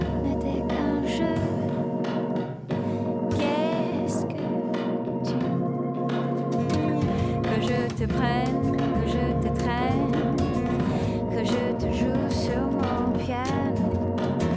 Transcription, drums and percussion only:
0.01 cajon bass
0.34 cajon slap
0.54 cajon slap
0.69 cajon slap
0.90 cajon slap
1.03 cajon slap
1.22 cajon slap
1.36 cajon bass, cajon slap
1.55 cajon slap
1.69 cajon bass
1.90 cajon slap
2.04 cajon slap
2.23 cajon slap
2.36 cajon bass
2.57 cajon slap
2.71 cajon bass
2.91 cajon slap
3.04 cajon slap
3.24 cajon slap
3.39 cajon slap
3.59 cajon slap
3.72 cajon bass
3.92 cajon slap
4.07 cajon slap
4.25 cajon slap
4.38 cajon bass
4.60 cajon slap
4.74 cajon slap
4.93 cajon slap
5.08 cajon slap
5.27 cajon bass
5.40 cajon bass
5.74 cajon slap
5.93 cajon slap
6.09 cajon slap
6.29 cajon slap
6.42 cajon slap
6.62 cajon slap
6.76 cajon bass, cajon slap
6.94 cajon slap
7.08 cajon bass
7.29 cajon slap
7.44 cajon slap
7.63 cajon slap
7.75 cajon bass
7.97 cajon slap
8.10 cajon bass
8.43 cajon slap
8.63 cajon slap
8.78 cajon slap
8.98 cajon slap
9.12 cajon bass
9.31 cajon slap
9.46 cajon slap
9.64 cajon slap
9.78 cajon bass
9.99 cajon slap
10.13 cajon slap
10.32 cajon slap
10.47 cajon slap
10.66 cajon bass
10.80 cajon bass
11.13 cajon slap
11.32 cajon slap
11.48 cajon slap
11.68 cajon slap
11.81 cajon slap
12.01 cajon slap
12.15 cajon bass, cajon slap
12.34 cajon slap
12.47 cajon bass
12.69 cajon slap
12.83 cajon slap
13.02 cajon slap
13.15 cajon bass
13.36 cajon slap
13.49 cajon bass
13.70 cajon slap
13.83 cajon slap
14.02 cajon slap
14.18 cajon slap
14.38 cajon slap
14.51 cajon bass

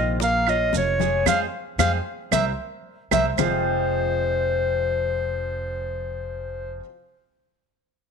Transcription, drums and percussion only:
0.20 high bongo, high conga, maracas
0.47 high conga, claves, maracas
0.73 high bongo, low bongo, high conga, maracas
1.00 high bongo, high conga, maracas
1.26 low bongo, high conga, claves, maracas
1.79 low bongo, high conga, claves, maracas
2.32 low bongo, high conga, claves, maracas
3.11 low bongo, high conga, claves, maracas
3.38 low bongo, low conga, claves, maracas

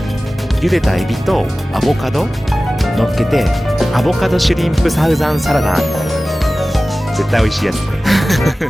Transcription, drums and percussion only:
0.18 closed hi-hat
0.51 kick, closed hi-hat
0.84 kick, closed hi-hat, tambourine
1.16 closed hi-hat
1.49 closed hi-hat, tambourine
1.81 snare, closed hi-hat, tambourine
2.14 closed hi-hat, tambourine
2.47 kick, closed hi-hat
2.80 kick, closed hi-hat, tambourine
3.13 closed hi-hat
3.46 kick, closed hi-hat, tambourine
3.78 snare, closed hi-hat, tambourine
4.12 closed hi-hat, tambourine
4.44 kick, closed hi-hat
4.77 kick, closed hi-hat, tambourine
5.10 closed hi-hat
5.43 closed hi-hat, tambourine
5.75 snare, closed hi-hat, tambourine
6.09 closed hi-hat, tambourine
6.42 kick, closed hi-hat
6.75 kick, closed hi-hat, tambourine
7.07 closed hi-hat
7.39 kick, closed hi-hat, tambourine
7.72 snare, tambourine
8.06 high tom, tambourine
8.22 mid tom
8.38 mid tom

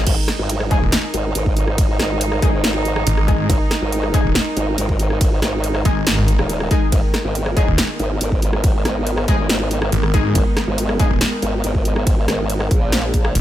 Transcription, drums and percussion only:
0.07 kick, closed hi-hat, ride, crash
0.28 cross-stick, snare, closed hi-hat
0.49 closed hi-hat, ride
0.60 cross-stick
0.71 kick, closed hi-hat
0.92 snare, closed hi-hat, ride
1.14 closed hi-hat
1.35 closed hi-hat, ride
1.46 kick
1.57 closed hi-hat
1.68 cross-stick
1.78 kick, closed hi-hat, ride
2.00 cross-stick, snare, closed hi-hat
2.21 closed hi-hat, ride
2.32 cross-stick
2.42 kick, closed hi-hat
2.64 snare, closed hi-hat, ride
2.85 closed hi-hat
2.96 cross-stick
3.07 closed hi-hat, ride
3.18 cross-stick
3.28 kick, closed hi-hat
3.50 kick, closed hi-hat, ride
3.71 cross-stick, snare, closed hi-hat
3.92 closed hi-hat, ride
4.03 cross-stick
4.14 kick, closed hi-hat
4.35 snare, closed hi-hat, ride
4.57 closed hi-hat
4.78 closed hi-hat, ride
4.89 kick
4.99 closed hi-hat
5.10 cross-stick
5.21 kick, closed hi-hat, ride
5.42 cross-stick, snare, closed hi-hat
5.64 closed hi-hat, ride
5.75 cross-stick
5.85 kick, closed hi-hat
6.07 snare, closed hi-hat, ride
6.28 closed hi-hat
6.39 cross-stick
6.49 closed hi-hat, ride
6.60 cross-stick
6.71 kick, closed hi-hat
6.92 kick, closed hi-hat, ride
7.14 cross-stick, snare, closed hi-hat
7.35 closed hi-hat, ride
7.46 cross-stick
7.57 kick, closed hi-hat
7.78 snare, closed hi-hat, ride
7.99 closed hi-hat
8.21 closed hi-hat, ride
8.32 kick
8.42 closed hi-hat
8.53 cross-stick
8.64 kick, closed hi-hat, ride
8.85 cross-stick, snare, closed hi-hat
9.07 closed hi-hat, ride
9.18 cross-stick
9.28 kick, closed hi-hat
9.49 snare, closed hi-hat, ride
9.71 closed hi-hat
9.82 cross-stick
9.92 closed hi-hat, ride
10.03 cross-stick
10.14 kick, closed hi-hat
10.35 kick, closed hi-hat, ride
10.57 cross-stick, snare, closed hi-hat
10.78 closed hi-hat, ride
10.89 cross-stick
11.00 kick, closed hi-hat
11.21 snare, closed hi-hat, ride
11.42 closed hi-hat
11.64 closed hi-hat, ride
11.75 kick
11.85 closed hi-hat
11.96 cross-stick
12.07 kick, closed hi-hat, ride
12.28 cross-stick, snare, closed hi-hat
12.50 closed hi-hat, ride
12.60 cross-stick
12.71 kick, closed hi-hat
12.92 snare, closed hi-hat, ride
13.14 kick, closed hi-hat
13.25 cross-stick
13.35 closed hi-hat, ride

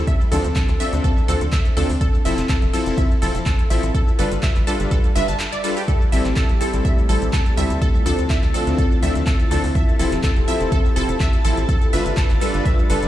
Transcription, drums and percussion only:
0.07 kick, closed hi-hat, shaker
0.21 shaker
0.32 open hi-hat, shaker
0.44 closed hi-hat, shaker
0.56 kick, clap, closed hi-hat, shaker
0.68 clap, closed hi-hat, shaker
0.80 open hi-hat, shaker
0.93 closed hi-hat, shaker
1.04 kick, closed hi-hat, shaker
1.18 shaker
1.28 open hi-hat, shaker
1.41 closed hi-hat, shaker
1.52 kick, clap, closed hi-hat, shaker
1.65 closed hi-hat, shaker
1.77 open hi-hat, shaker
1.90 open hi-hat, shaker
2.01 kick, closed hi-hat, shaker
2.15 shaker
2.25 open hi-hat, shaker
2.38 clap, closed hi-hat, shaker
2.49 kick, clap, closed hi-hat, shaker
2.62 closed hi-hat, shaker
2.73 open hi-hat, shaker
2.86 closed hi-hat, shaker
2.98 kick, closed hi-hat, shaker
3.11 shaker
3.22 open hi-hat, shaker
3.35 closed hi-hat, shaker
3.46 kick, clap, closed hi-hat, shaker
3.59 closed hi-hat, shaker
3.70 open hi-hat, shaker
3.83 closed hi-hat, shaker
3.95 kick, closed hi-hat, shaker
4.08 shaker
4.19 open hi-hat, shaker
4.32 closed hi-hat, shaker
4.43 kick, clap, closed hi-hat, shaker
4.56 clap, closed hi-hat, shaker
4.67 open hi-hat, shaker
4.80 closed hi-hat, shaker
4.91 kick, closed hi-hat, shaker
5.04 closed hi-hat, shaker
5.15 open hi-hat, shaker
5.28 closed hi-hat, shaker
5.40 clap, closed hi-hat, shaker
5.53 closed hi-hat, shaker
5.64 open hi-hat, shaker
5.77 open hi-hat, shaker
5.88 kick, closed hi-hat, shaker
6.02 shaker
6.12 open hi-hat, shaker
6.25 clap, closed hi-hat, shaker
6.36 kick, clap, closed hi-hat, shaker
6.49 closed hi-hat, shaker
6.61 open hi-hat, shaker
6.73 closed hi-hat, shaker
6.85 kick, closed hi-hat, shaker
6.98 shaker
7.09 open hi-hat, shaker
7.22 closed hi-hat, shaker
7.33 kick, clap, closed hi-hat, shaker
7.46 closed hi-hat, shaker
7.57 open hi-hat, shaker
7.70 closed hi-hat, shaker
7.82 kick, closed hi-hat, shaker
7.95 shaker
8.06 open hi-hat, shaker
8.19 closed hi-hat, shaker
8.30 kick, clap, closed hi-hat, shaker
8.43 clap, closed hi-hat, shaker
8.54 open hi-hat, shaker
8.67 closed hi-hat, shaker
8.78 kick, closed hi-hat, shaker
8.92 shaker
9.03 open hi-hat, shaker
9.15 closed hi-hat, shaker
9.27 kick, clap, closed hi-hat, shaker
9.40 closed hi-hat, shaker
9.51 open hi-hat, shaker
9.64 open hi-hat, shaker
9.75 kick, closed hi-hat, shaker
9.89 shaker
9.99 open hi-hat, shaker
10.12 clap, closed hi-hat, shaker
10.23 kick, clap, closed hi-hat, shaker
10.36 closed hi-hat, shaker
10.48 open hi-hat, shaker
10.61 closed hi-hat, shaker
10.72 kick, closed hi-hat, shaker
10.86 shaker
10.96 open hi-hat, shaker
11.09 closed hi-hat, shaker
11.20 kick, clap, closed hi-hat, shaker
11.33 closed hi-hat, shaker
11.45 open hi-hat, shaker
11.57 closed hi-hat, shaker
11.69 kick, closed hi-hat, shaker
11.82 closed hi-hat, shaker
11.93 open hi-hat, shaker
12.06 closed hi-hat, shaker
12.17 kick, clap, closed hi-hat, shaker
12.30 clap, closed hi-hat, shaker
12.41 open hi-hat, shaker
12.54 closed hi-hat, shaker
12.66 kick, closed hi-hat, shaker
12.79 shaker
12.90 open hi-hat, shaker
13.02 closed hi-hat, shaker

